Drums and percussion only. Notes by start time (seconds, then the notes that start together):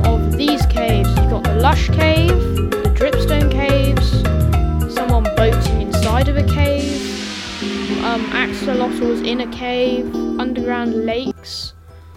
0.04 kick, high agogo, shaker
0.31 shaker
0.48 cross-stick, high agogo, shaker
0.60 kick, low woodblock, shaker
0.76 high agogo
0.88 shaker
1.04 high agogo, shaker
1.16 kick, shaker
1.45 cross-stick, high agogo, shaker
1.60 shaker
1.72 kick, cross-stick, high agogo, low woodblock, shaker
1.88 mid tom
2.00 cross-stick, high agogo, shaker
2.16 mid tom, shaker
2.28 kick, high agogo, shaker
2.56 shaker
2.72 cross-stick, high agogo, shaker
2.85 kick, low woodblock, shaker
3.01 high agogo
3.12 cross-stick, shaker
3.28 high agogo, shaker
3.41 kick, shaker
3.69 cross-stick, high agogo, shaker
3.84 shaker
3.97 kick, cross-stick, high agogo, low woodblock, shaker
4.13 mid tom
4.24 cross-stick, high agogo, shaker
4.40 mid tom, shaker
4.53 kick, high agogo, shaker
4.80 shaker
4.97 cross-stick, high agogo, shaker
5.09 kick, low woodblock, shaker
5.25 high agogo
5.37 cross-stick, shaker
5.52 cross-stick, high agogo, shaker
5.65 kick, snare, shaker
5.93 open hi-hat, high agogo, shaker
6.02 snare
6.08 shaker
6.21 kick, mid tom, high agogo, low woodblock, shaker
6.40 floor tom
6.49 high agogo, shaker
6.59 floor tom
6.65 shaker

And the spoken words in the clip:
of these caves. You've got the Lush Cave, the Dripstone Caves, someone boating inside of a cave, um, axolotls in a cave, underground lakes,